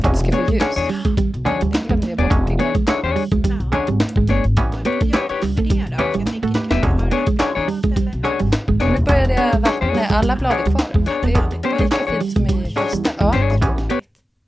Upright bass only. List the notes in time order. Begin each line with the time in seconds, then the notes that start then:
0.04 E1
0.48 muted upright bass stroke
0.60 muted upright bass stroke
0.76 E2
1.05 D2
1.17 muted upright bass stroke
1.34 B1
1.62 D2
1.89 E2
2.18 D#1
2.31 E1
2.75 muted upright bass stroke
2.87 muted upright bass stroke
3.03 E2
3.32 D2
3.44 muted upright bass stroke
3.60 B1
3.88 G#1
4.16 G#1
4.28 G1
4.45 G#1
4.57 A1
5.01 muted upright bass stroke
5.30 muted upright bass stroke
5.42 C#2
5.70 muted upright bass stroke
5.86 B1
6.15 A1
6.43 A2
6.71 D#1
6.83 E1
7.27 muted upright bass stroke
7.41 muted upright bass stroke
7.57 E2
7.84 D2
7.96 muted upright bass stroke
8.13 B1
8.41 G#1
8.68 G#1
8.81 E1
8.98 D#1
9.09 E1
9.53 muted upright bass stroke
9.66 muted upright bass stroke
9.82 E2
10.10 D2
10.22 muted upright bass stroke
10.38 B1
10.66 D2
10.94 E2
11.22 D#1
11.35 E2
11.79 muted upright bass stroke
11.93 muted upright bass stroke
12.08 E3
12.36 B2
12.49 muted upright bass stroke
12.64 G#2
12.93 E2
13.21 E2
13.34 G1
13.50 G#1
13.62 A1